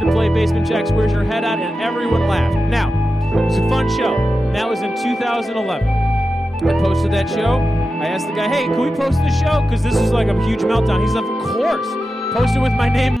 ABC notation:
X:1
M:4/4
L:1/16
Q:"Swing 16ths" 1/4=73
K:Am
V:1 name="Flute"
b2 ^g4 a2 b4 g3 a | a2 b3 z g4 e2 g3 a | b2 ^g4 a2 b3 z g3 a | a2 b2 c'3 d' d'2 e'2 g3 a |]
V:2 name="Upright piano"
[E,E^GBd]3 [E,^G,EBd]6 z [E,EGB^cd]4- [E,EGBcd] z | [A,EGBc]3 [A,EGB^cd]6- [A,EGBcd] z6 | [E,E^GBd]3 [E,^G,EBe]6 z [E,EGBe]4- [E,EGBe] z | [A,EGBc]3 [A,EGAc]6- [A,EGAc] z6 |]
V:3 name="String section"
[E,^G,B,D]16 | [A,CG]16 | [E,^G,B,D]16 | [A,CG]16 |]
V:4 name="Fingered electric bass" clef=bass
E,,,3 z ^G,,,2 z4 E,,, E,,, G,,,2 G,,,2 | A,,,3 z B,,,2 z6 A,,,2 F,,,2 | E,,,3 z ^G,,,2 z6 E,,,2 G,,,2 | A,,,3 z B,,,2 z6 A,,,2 G,,,2 |]